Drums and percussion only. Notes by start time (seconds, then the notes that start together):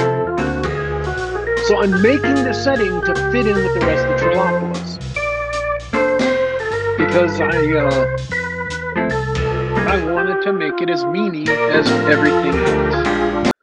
0.37 open hi-hat
0.63 kick, ride
1.04 open hi-hat
1.17 open hi-hat
1.57 cross-stick, closed hi-hat
1.82 open hi-hat
1.96 open hi-hat
2.36 closed hi-hat
2.76 open hi-hat
3.15 cross-stick, closed hi-hat
3.42 open hi-hat
3.55 open hi-hat
3.81 kick, ride
4.34 open hi-hat
4.74 cross-stick, closed hi-hat
5.01 open hi-hat
5.14 open hi-hat
5.53 closed hi-hat
5.79 open hi-hat
5.93 open hi-hat
6.19 snare, ride
6.59 open hi-hat
6.71 open hi-hat
7.11 closed hi-hat
7.52 open hi-hat
7.91 cross-stick, closed hi-hat
8.17 open hi-hat
8.31 open hi-hat
8.70 closed hi-hat
9.09 open hi-hat
9.35 kick, ride
9.75 open hi-hat
9.88 kick, crash
11.46 ride
11.86 snare, hi-hat pedal, ride
12.12 ride
12.25 ride
12.52 kick, crash
12.66 hi-hat pedal
13.05 ride
13.45 snare, hi-hat pedal, ride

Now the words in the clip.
So I'm making the setting to fit in with the rest of Trollopolis because I uh, I wanted to make it as meany as everything else.